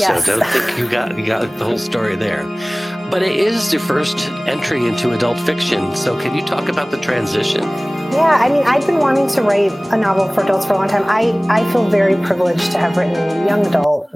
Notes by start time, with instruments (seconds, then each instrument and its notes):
0.17 string section F3 G#3 F4, synth texture D#5 D#6
1.06 high conga
1.41 low conga
1.56 low conga
1.90 cabasa
2.26 cabasa
2.60 cabasa
2.80 cabasa
2.94 cabasa
3.14 cabasa
3.29 cabasa
3.50 cabasa
3.63 cabasa
3.83 high conga, cabasa
3.97 cabasa
4.17 low conga, cabasa
4.32 low conga, cabasa
4.52 high conga, cabasa
4.67 cabasa
4.86 high conga, cabasa
5.01 cabasa
5.20 high conga, cabasa
5.36 cabasa
5.57 cabasa
5.68 tine electric piano D3 A#3 F4 G4, string section D3 G3, kick, cabasa
5.90 cabasa
6.06 cabasa
6.23 tine electric piano D3 A#3 F4 G4, cabasa
6.40 cabasa
6.57 tine electric piano A#3 D4 F4 A#4, high conga, cabasa
6.73 kick, cabasa
6.93 low conga, cabasa
7.06 tine electric piano D3 A#3 F4 G4, kick, low conga, cabasa
7.29 cabasa
7.43 cabasa
7.60 tine electric piano D3 A#3 F4 G4, cabasa
7.78 cabasa
7.97 cabasa
8.09 tine electric piano A#3 D4 F4 G4, cabasa
8.32 cabasa
8.44 tine electric piano D3 A#3 F4 G4, kick, cabasa
8.67 cabasa
8.81 cabasa
8.98 tine electric piano D3 A#3 F4 G4, cabasa
9.15 cabasa
9.33 tine electric piano A#3 D4 F4 A#4, high conga, cabasa
9.50 cabasa
9.69 low conga, cabasa
9.82 tine electric piano D3 A#3 F4 G4, kick, low conga, cabasa
10.03 high conga, cabasa
10.18 kick, cabasa
10.37 tine electric piano D3 A#3 F4 G4, high conga, cabasa
10.53 cabasa
10.72 high conga, cabasa
10.85 tine electric piano A#3 D4 F4 G4, kick, cabasa
11.08 cabasa
11.20 fingered electric bass F2, string section D#3 G#3 F4, tine electric piano G#3 C4 D#4 G4, synth texture A#4 A#5, kick, closed hi-hat, cabasa
11.43 cabasa
11.57 clean electric guitar F4, cabasa
11.75 fingered electric bass F2, tine electric piano G#3 C4 D#4 F4, closed hi-hat, cabasa
11.90 closed hi-hat, cabasa
12.09 fingered electric bass F2, tine electric piano G#3 C4 D#4 G#4, cabasa
12.25 kick, cabasa
12.45 fingered electric bass F2, closed hi-hat, cabasa
12.58 tine electric piano G#3 C4 D#4 G5, clean electric guitar G#4, kick, clap, closed hi-hat, cabasa
12.80 cabasa
12.94 fingered electric bass F2, cabasa
13.12 tine electric piano G#3 C4 D#4 G5, closed hi-hat, cabasa
13.29 closed hi-hat, cabasa
13.48 fingered electric bass F2, cabasa
13.61 tine electric piano G#3 C4 D#4 G4, cabasa